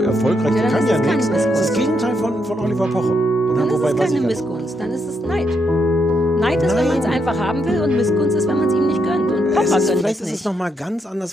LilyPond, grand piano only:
\new Staff \with { instrumentName = "Grand piano" } { \time 3/4 \key e \major \tempo 4 = 73 a,8 <gis e'>8 <cis' e'>8 <gis e'>8 <cis' e'>8 <gis e'>8 | b,8 <fis dis'>8 <b dis'>8 <fis dis'>8 <b dis'>8 <fis dis'>8 | e,8 <e e'>8 <b e'>8 <e e'>8 <b e'>8 <e e'>8 | gis,8 <fis dis'>8 <bis dis'>8 <fis dis'>8 <bis dis'>8 <fis dis'>8 | }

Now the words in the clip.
erfolgreich? Ja, der kann ist ja es nichts. Das ist das Gegenteil von, von Oliver Pocher. Na, dann ist wobei es weiß ich keine. Missgunst, dann ist es Neid. Neid ist, wenn man es Nein. einfach haben will und Missgunst ist, wenn man es ihm nicht gönnt. Und Es Pocher ist, gönnt vielleicht es ist es nochmal ganz anders.